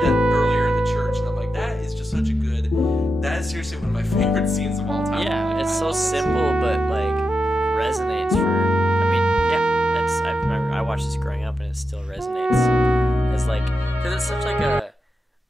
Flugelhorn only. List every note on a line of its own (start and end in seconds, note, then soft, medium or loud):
0.00 1.79 B4 medium
4.90 5.28 D4 medium
5.26 5.93 E4 medium
5.92 6.95 F#4 medium
6.93 7.30 G4 medium
7.29 7.98 A4 medium
7.96 8.36 F#4 medium
8.35 11.47 A#4 loud
12.20 13.53 F#4 medium
14.30 14.79 G#4 medium